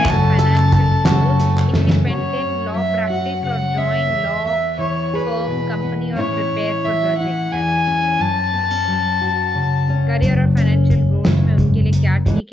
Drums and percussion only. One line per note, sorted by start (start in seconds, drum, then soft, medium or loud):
0.05 kick loud
0.05 clap medium
0.05 closed hi-hat medium
0.39 closed hi-hat medium
0.56 clap medium
0.72 kick medium
0.72 clap soft
0.72 closed hi-hat medium
1.05 snare medium
1.05 clap medium
1.05 closed hi-hat medium
1.40 closed hi-hat medium
1.58 clap medium
1.74 snare medium
1.74 clap soft
1.90 snare medium
10.22 kick soft
10.22 closed hi-hat medium
10.57 closed hi-hat soft
10.90 kick soft
10.90 closed hi-hat soft
11.25 snare medium
11.25 closed hi-hat medium
11.58 kick soft
11.58 closed hi-hat soft
11.93 closed hi-hat medium
12.26 kick medium
12.26 closed hi-hat medium